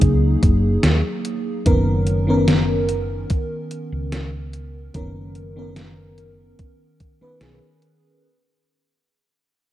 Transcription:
Already playing: fm electric piano F#3 A#3 D#4 G#4
0.01 fretless electric bass C#2, kick, closed hi-hat
0.43 fretless electric bass F#1, kick, closed hi-hat
0.83 fretless electric bass D#2, snare, closed hi-hat
1.25 closed hi-hat
1.66 fretless electric bass F#1, fm electric piano D#3 B3 C#4 A#4, kick, closed hi-hat
2.07 closed hi-hat
2.27 fm electric piano D#3 B3 C#4 A#4
2.48 snare, closed hi-hat
2.89 closed hi-hat
3.30 kick, closed hi-hat
3.71 closed hi-hat
3.92 fretless electric bass C#2
4.12 snare, closed hi-hat
4.53 closed hi-hat
4.94 fretless electric bass F#1, fm electric piano D#3 B3 C#4 A#4, kick, closed hi-hat
5.35 closed hi-hat
5.56 fm electric piano D#3 B3 C#4 A#4
5.76 snare, closed hi-hat
6.18 closed hi-hat
6.59 kick, closed hi-hat
7.00 kick, closed hi-hat
7.21 fm electric piano D#3 B3 C#4 B4, muted fretless electric bass stroke
7.41 fretless electric bass B1, fm electric piano D#3 B3 C#4 G#4, snare, closed hi-hat
7.82 closed hi-hat

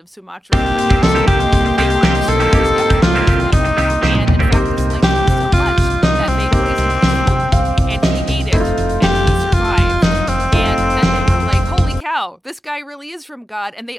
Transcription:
0.52 fretless electric bass C2, clean electric guitar D#3 A#3 C4 G4, grand piano A#3 C4 D#4 G4, analog synth pad A#3 D#5 G5 C6, tenor saxophone G4, kick, closed hi-hat
0.65 muted clean electric guitar stroke, closed hi-hat
0.77 muted clean electric guitar stroke, closed hi-hat
0.89 fretless electric bass C2, clean electric guitar D#3 A#3 C4 G4, kick, closed hi-hat
1.02 fretless electric bass C2, tenor saxophone A4, muted clean electric guitar stroke, snare
1.15 clean electric guitar D#3 A#3 C4 G4, closed hi-hat
1.27 fretless electric bass C2, clean electric guitar D#3 A#3 C4 G4, tenor saxophone G4, kick, closed hi-hat
1.40 muted clean electric guitar stroke, closed hi-hat
1.53 fretless electric bass C2, muted clean electric guitar stroke, kick, closed hi-hat
1.65 muted clean electric guitar stroke, closed hi-hat
1.78 fretless electric bass C2, clean electric guitar D#3 A#3 C4 G4, tenor saxophone G4, closed hi-hat
1.90 muted clean electric guitar stroke, closed hi-hat
2.03 fretless electric bass C2, clean electric guitar D#3 A#3 C4 G4, snare
2.15 muted clean electric guitar stroke, closed hi-hat
2.28 fretless electric bass B1, tenor saxophone A4, muted clean electric guitar stroke, closed hi-hat
2.40 clean electric guitar D#3 A#3 C4 G4, closed hi-hat
2.52 fretless electric bass C2, clean electric guitar D#3 A#3 C4 G4, grand piano A#3 C4 D#4 G4, kick, closed hi-hat
2.65 muted clean electric guitar stroke, closed hi-hat
2.78 muted clean electric guitar stroke, closed hi-hat
2.90 fretless electric bass C2, clean electric guitar D#3 A#3 C4 G4, kick, closed hi-hat
3.02 fretless electric bass C2, tenor saxophone F4, muted clean electric guitar stroke, snare
3.15 clean electric guitar D#3 A#3 C4 G4, closed hi-hat
3.27 fretless electric bass C2, clean electric guitar D#3 A#3 C4 G4, kick, closed hi-hat
3.40 muted clean electric guitar stroke, closed hi-hat
3.52 fretless electric bass C2, tenor saxophone D#4, muted clean electric guitar stroke, kick, closed hi-hat
3.65 muted clean electric guitar stroke, closed hi-hat
3.77 fretless electric bass C2, clean electric guitar D#3 A#3 C4 G4, closed hi-hat
3.89 muted clean electric guitar stroke, closed hi-hat
4.02 fretless electric bass C2, clean electric guitar D#3 A#3 C4 G4, snare
4.14 muted clean electric guitar stroke, high tom
4.27 fretless electric bass B1, muted clean electric guitar stroke, mid tom
4.39 clean electric guitar D#3 A#3 C4 G4, floor tom
4.51 fretless electric bass C2, grand piano A#3 C4 D#4 G4, kick, closed hi-hat
4.65 closed hi-hat
4.78 fretless electric bass C2, closed hi-hat
4.90 closed hi-hat
5.02 fretless electric bass C2, tenor saxophone G4, snare
5.16 closed hi-hat
5.27 fretless electric bass C3, kick, closed hi-hat
5.40 closed hi-hat
5.52 fretless electric bass C2, tenor saxophone F4, kick, closed hi-hat
5.66 closed hi-hat
5.77 fretless electric bass C2, kick, closed hi-hat
5.90 closed hi-hat
6.02 fretless electric bass C2, tenor saxophone D#4, snare
6.15 closed hi-hat
6.27 fretless electric bass C2, tenor saxophone C4, closed hi-hat
6.40 closed hi-hat
6.51 fretless electric bass C2, grand piano A#3 C4 D#4 G4, kick, closed hi-hat
6.66 closed hi-hat
6.78 fretless electric bass C2, closed hi-hat
6.90 closed hi-hat
7.02 fretless electric bass C2, snare
7.15 closed hi-hat
7.27 fretless electric bass C3, grand piano G5, kick, closed hi-hat
7.40 closed hi-hat
7.52 fretless electric bass C2, grand piano F5, kick, closed hi-hat
7.65 closed hi-hat
7.78 fretless electric bass C2, kick, closed hi-hat
7.90 closed hi-hat
8.02 fretless electric bass C2, grand piano D#5, snare
8.15 closed hi-hat
8.27 fretless electric bass C2, closed hi-hat
8.40 closed hi-hat
8.52 fretless electric bass F1, grand piano A3 C4 D#4 E4, kick, closed hi-hat
8.60 grand piano F4
8.65 closed hi-hat
8.77 fretless electric bass F1, closed hi-hat
8.89 closed hi-hat
9.02 fretless electric bass F1, tenor saxophone G4, snare
9.15 closed hi-hat
9.27 fretless electric bass F2, kick, closed hi-hat
9.40 closed hi-hat
9.52 fretless electric bass F1, tenor saxophone F4, kick, closed hi-hat
9.65 closed hi-hat
9.77 fretless electric bass F1, kick, closed hi-hat
9.90 closed hi-hat
10.02 fretless electric bass F1, tenor saxophone D#4, snare
10.15 closed hi-hat
10.27 fretless electric bass F1, tenor saxophone C4, closed hi-hat
10.40 closed hi-hat
10.52 fretless electric bass F1, grand piano A3 C4 D#4 F4, kick, closed hi-hat
10.65 closed hi-hat
10.78 fretless electric bass F1, closed hi-hat
10.90 closed hi-hat
11.03 fretless electric bass F1, snare
11.16 closed hi-hat
11.28 fretless electric bass F2, kick, closed hi-hat
11.40 closed hi-hat
11.53 fretless electric bass F1, kick, closed hi-hat
11.66 closed hi-hat
11.78 fretless electric bass F1, kick, closed hi-hat
11.90 closed hi-hat

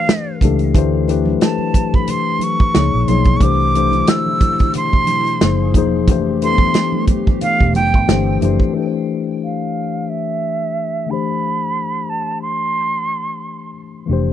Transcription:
Already playing: tine electric piano E3 A3 D4 G4 B4 C5, flute F5
0.08 snare, closed hi-hat, muted conga
0.41 fingered electric bass C#2, tine electric piano E3 A3 D4 G4, kick, closed hi-hat, high conga, low conga
0.45 tine electric piano A4
0.59 closed hi-hat
0.74 fingered electric bass D2, tine electric piano E3 A3 D4 G4 C5, kick, closed hi-hat, muted conga
1.08 tine electric piano E3 A3 D4 G4 B4, closed hi-hat, muted conga
1.25 high conga
1.41 flute A5, snare, closed hi-hat
1.58 high conga
1.74 kick, closed hi-hat, muted conga, high conga
1.94 flute B5, kick, high conga
2.08 flute C6, closed hi-hat, low conga
2.39 closed hi-hat, muted conga, high conga
2.44 flute C#6
2.60 kick
2.74 fingered electric bass C#2, tine electric piano F3 A#3 D#4 G#4 C#5, snare, closed hi-hat, muted conga
2.94 fingered electric bass A#1
3.08 fingered electric bass B1, tine electric piano F3 A#3 D#4 G#4 C#5, flute C6, closed hi-hat, muted conga, high conga, low conga
3.24 kick, closed hi-hat
3.37 analog synth pad B2 D3, flute C#6, kick
3.41 fingered electric bass C2, tine electric piano E3 A3 D4 G4 C5, analog synth pad E4, flute D6, closed hi-hat, muted conga
3.75 tine electric piano E3 A3 D4 G4 C5, closed hi-hat, muted conga
3.92 closed hi-hat, high conga
4.07 flute E6, snare, closed hi-hat, muted conga
4.26 high conga
4.41 kick, closed hi-hat, muted conga, high conga
4.59 kick, closed hi-hat, high conga
4.74 flute C6, closed hi-hat, muted conga, low conga
4.93 kick
5.07 closed hi-hat, muted conga, high conga
5.27 closed hi-hat
5.41 fingered electric bass F#1, tine electric piano F3 A#3 D#4 G#4 C5, analog synth pad F3 A#3 G#4, snare, closed hi-hat
5.74 fingered electric bass E1, tine electric piano F3 A#3 D#4 G#4, kick, closed hi-hat, muted conga, high conga, low conga
5.78 tine electric piano C5
6.08 fingered electric bass F1, tine electric piano E3 A3 D4 G4 C5, analog synth pad E3 A3 G4, kick, closed hi-hat
6.42 tine electric piano E3 A3 D4 G4 A4, flute C6, closed hi-hat, muted conga
6.52 tine electric piano B3
6.58 kick, high conga
6.74 snare, closed hi-hat, muted conga
6.92 high conga
7.07 kick, closed hi-hat, muted conga, high conga
7.27 kick, high conga
7.41 flute F5, closed hi-hat, muted conga, low conga
7.60 fingered electric bass E1, kick
7.74 fingered electric bass F1, flute G5, closed hi-hat, muted conga, high conga
7.94 fingered electric bass G1, kick
8.07 fingered electric bass G1, tine electric piano E3 A3 D4 G4 C5, analog synth pad F3 C4, snare, closed hi-hat, muted conga
8.41 fingered electric bass F#1, tine electric piano E3 A3 D4 G4 C5, closed hi-hat, muted conga, high conga, low conga
8.60 kick
8.73 tine electric piano E3 A3 D4
8.78 tine electric piano G4 B4
8.86 tine electric piano C5
9.44 flute F5
10.09 flute E5
11.06 tine electric piano D3 A3 D4
11.11 tine electric piano E3 G4 C5, flute B5
12.10 flute A5
12.42 flute C6
14.06 fingered electric bass F1, tine electric piano E3 A3 D4
14.11 tine electric piano G4 C5

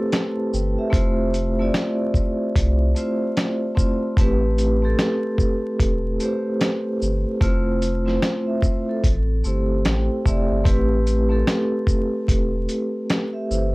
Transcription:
Already playing: vibraphone A3 C4 E4 G4 A4 B4 C5
0.12 vibraphone C5 A5, snare, closed hi-hat
0.54 sub bass G1, vibraphone B4 G5, shaker
0.78 vibraphone G4 E5
0.90 sub bass F1, vibraphone A3 C4 E4 F4 C5, kick, closed hi-hat
1.34 closed hi-hat, shaker
1.59 vibraphone A3 C4 E4 F4 D5
1.74 snare, closed hi-hat
2.14 kick, shaker
2.56 sub bass C2, kick, closed hi-hat
2.95 vibraphone A3 C4 E4 F4 C5, closed hi-hat, shaker
3.37 snare, closed hi-hat
3.75 vibraphone A3 C4 E4 F4 C5, kick, shaker
4.17 sub bass A1, vibraphone A3 C4 E4 G4 B4, kick, closed hi-hat
4.58 closed hi-hat, shaker
4.82 vibraphone A3 C4 E4 G4 A4
4.99 snare, closed hi-hat
5.38 kick, shaker
5.80 sub bass E1, kick, closed hi-hat
6.20 vibraphone A3 C4 E4 G4 C5, closed hi-hat, shaker
6.61 snare, closed hi-hat
7.02 sub bass G1, shaker
7.41 sub bass F1, vibraphone A3 C4 E4 F4 C5, kick, closed hi-hat
7.82 closed hi-hat, shaker
8.05 vibraphone A3 C4 E4 F4 C5, snare
8.22 snare, closed hi-hat
8.47 vibraphone E5
8.62 vibraphone E4 C5, kick, shaker
8.89 vibraphone C4 A4
9.04 sub bass A1, kick, closed hi-hat
9.44 sub bass G1, vibraphone A3 C4 E4 G4 C5, shaker
9.85 sub bass A1, vibraphone G5, snare, closed hi-hat
10.26 sub bass F1, vibraphone A3 C4 E4 G4 D5 E5, kick, shaker
10.51 sub bass G1
10.64 sub bass A1, vibraphone A3 C4 E4 G4 B4, kick, closed hi-hat
11.07 closed hi-hat, shaker
11.29 vibraphone A3 C4 E4 G4 A4
11.47 snare, closed hi-hat
11.87 kick, shaker
12.28 sub bass E1, kick, closed hi-hat
12.69 closed hi-hat, shaker
13.10 snare, closed hi-hat
13.33 vibraphone G4 E5
13.51 sub bass G1, vibraphone E4 C5, shaker

